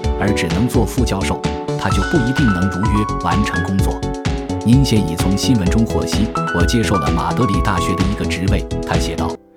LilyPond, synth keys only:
\new Staff \with { instrumentName = "Synth keys" } { \time 4/4 \key fis \minor \tempo 4 = 128 <d' fis' a'>8 <d' fis' b'>8 <d' fis' a'>8 <d' fis' gis'>8 <d' fis' a'>8 <d' fis' a'>8 <d' fis' a'>8 <d' fis' a'>8 | <cis' fis' a'>8 <cis' fis' a'>8 <cis' fis' a'>8 <cis' fis' a'>8 <cis' fis' a'>8 <cis' fis' gis'>8 <cis' fis' a'>8 <cis' fis' gis'>8 | <cis' fis' a'>8 <cis' fis' a'>8 <cis' fis' gis'>8 <cis' fis' a'>8 <cis' fis' a'>8 <cis' fis' a'>8 <cis' fis' gis' cis'''>8 <cis' fis' a' fis''>8 | <b e' gis'>8 <b e' gis'>8 <b e' gis'>8 <b e' gis'>8 <b e' gis'>8 <b e' gis'>8 <b e' fis'>8 <b e' gis'>8 |
<b e' gis'>8 <b e' gis'>8 <b e' gis'>8 <b e' gis'>8 <b e' gis'>8 <b e' gis'>8 <b e' gis'>8 <b e' gis'>8 | }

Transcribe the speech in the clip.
而只能做副教授。他就不一定能如约完成工作。您现已从新闻中获悉，我接受了马德里大学的一个职位。他写道